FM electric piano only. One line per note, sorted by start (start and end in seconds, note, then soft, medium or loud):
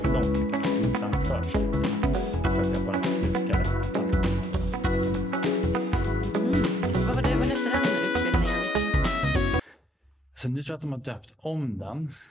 0.00 0.04 G#3 medium
0.00 0.05 C#4 medium
0.00 0.05 E4 medium
0.00 2.15 A#4 medium
0.00 0.05 B4 medium
0.04 0.54 G#3 medium
0.04 0.54 C#4 medium
0.04 0.54 E4 medium
0.04 0.55 B4 loud
0.64 1.36 G#3 medium
0.64 1.36 C#4 medium
0.64 1.36 E4 medium
0.64 1.36 B4 loud
1.54 2.26 G#3 medium
1.54 2.26 C#4 medium
1.54 2.26 E4 medium
1.54 1.85 B4 medium
2.04 2.15 G#4 medium
2.04 2.14 E5 medium
2.15 2.33 A#4 medium
2.15 2.32 F#5 medium
2.34 2.45 B4 medium
2.34 2.62 G#5 medium
2.45 2.94 F#3 medium
2.45 2.94 C#4 medium
2.45 2.95 E4 medium
2.45 2.95 B4 loud
3.05 3.76 F#3 medium
3.05 3.76 C#4 medium
3.05 3.76 E4 medium
3.05 3.77 B4 medium
3.94 4.66 F#3 medium
3.94 4.66 C#4 medium
3.94 4.66 E4 medium
3.94 4.66 B4 loud
4.84 5.34 F#3 medium
4.84 5.34 C#4 medium
4.84 5.34 E4 medium
4.84 5.35 B4 loud
5.44 6.15 F#3 medium
5.44 6.16 C#4 medium
5.44 6.16 E4 medium
5.44 6.16 G#4 medium
6.34 7.06 F#3 medium
6.34 7.06 C#4 medium
6.34 7.06 E4 medium
6.34 7.06 B4 medium
7.25 7.74 B3 medium
7.25 7.74 C#4 medium
7.25 7.33 D#4 medium
7.25 7.75 G#4 medium
7.25 7.75 C#5 loud
7.32 7.78 E4 medium
7.85 8.77 B3 medium
7.85 8.77 C#4 medium
7.85 8.77 E4 medium
7.85 8.78 G#4 medium
7.85 8.78 C#5 medium
9.35 9.60 B3 medium
9.35 9.60 C#4 medium
9.35 9.60 E4 medium
9.35 9.60 F#4 medium
9.35 9.60 C#5 medium